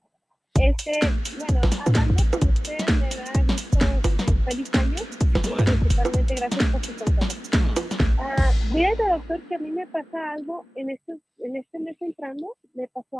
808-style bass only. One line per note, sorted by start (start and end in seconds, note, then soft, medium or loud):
0.56 0.69 A1 loud
1.63 1.71 A1 loud
1.86 2.07 A2 medium
2.10 2.17 E2 medium
2.18 2.31 A1 medium
2.42 2.55 A1 loud
3.73 4.03 G1 loud
4.04 4.17 G1 loud
4.28 4.41 G1 loud
5.35 5.43 G1 loud
5.58 5.79 G2 medium
5.82 5.89 D2 medium
5.90 6.03 G1 loud
8.00 8.15 A1 loud
8.38 9.35 A1 loud